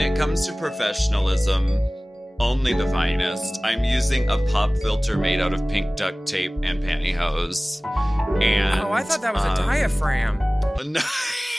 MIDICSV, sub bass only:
0, 0, Header, 1, 2, 480
1, 0, Start_track
1, 0, Key_signature, 3, "minor"
1, 0, Tempo, 697674
1, 1868, Time_signature, 4, 2, 24, 8
1, 7419, End_track
2, 0, Start_track
2, 0, Title_t, "Sub bass"
2, 0, Program_c, 0, 38
2, 0, Note_on_c, 0, 30, 104
2, 283, Note_off_c, 0, 30, 0
2, 675, Note_on_c, 0, 33, 82
2, 1281, Note_off_c, 0, 33, 0
2, 1638, Note_on_c, 0, 31, 86
2, 1833, Note_off_c, 0, 31, 0
2, 1875, Note_on_c, 0, 30, 96
2, 2202, Note_off_c, 0, 30, 0
2, 2597, Note_on_c, 0, 32, 87
2, 3285, Note_off_c, 0, 32, 0
2, 3318, Note_on_c, 0, 30, 87
2, 3514, Note_off_c, 0, 30, 0
2, 3559, Note_on_c, 0, 26, 86
2, 4084, Note_off_c, 0, 26, 0
2, 4514, Note_on_c, 0, 26, 96
2, 5120, Note_off_c, 0, 26, 0
2, 5471, Note_on_c, 0, 32, 82
2, 5670, Note_off_c, 0, 32, 0
2, 5714, Note_on_c, 0, 31, 110
2, 6042, Note_off_c, 0, 31, 0
2, 6435, Note_on_c, 0, 30, 83
2, 7124, Note_off_c, 0, 30, 0
2, 7152, Note_on_c, 0, 32, 91
2, 7350, Note_off_c, 0, 32, 0
2, 7392, Note_on_c, 0, 31, 89
2, 7419, Note_off_c, 0, 31, 0
2, 7419, End_track
0, 0, End_of_file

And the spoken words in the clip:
it comes to professionalism, only the finest. I'm using a pop filter made out of pink duct tape and pantyhose. And oh, I thought that was a um, diaphragm. No,